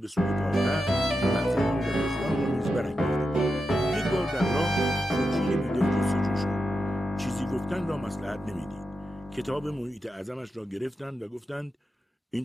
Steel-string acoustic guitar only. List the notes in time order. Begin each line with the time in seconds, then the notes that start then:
0.17 G3 B3 E4 G4
0.53 G3 B3 E4 G4
0.87 G3 B3 E4 G4
1.21 G3 B3 E4 G4
1.56 C#3 E3 A3 C#4 G4
1.93 C#3 E3 A3 C#4 G4
2.29 C#3 E3 A3 C#4 G4
2.64 C#3 E3 A3 C#4 G4
2.99 D3 A3 C4 F#4 A4
3.34 D3 A3 C4 F#4 A4
3.69 D3 A3 C4 F#4 A4
4.04 D3 A3 C4 F#4 A4
4.40 G3 B3 E4 G4
4.76 G3 B3 E4 G4
5.11 G3 B3 E4 G4
5.46 G3 B3 E4 G4
5.81 G3 B3 E4 G4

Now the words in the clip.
به سوی پایتخت رهزنان و دزدان را نیز برانگیخته بود. یک بار در راه خورجین بیدل جستجو شد. چیزی گفتن را مسلحت نمی‌دید. کتاب محیط اعظمش را گرفتند و گفتند این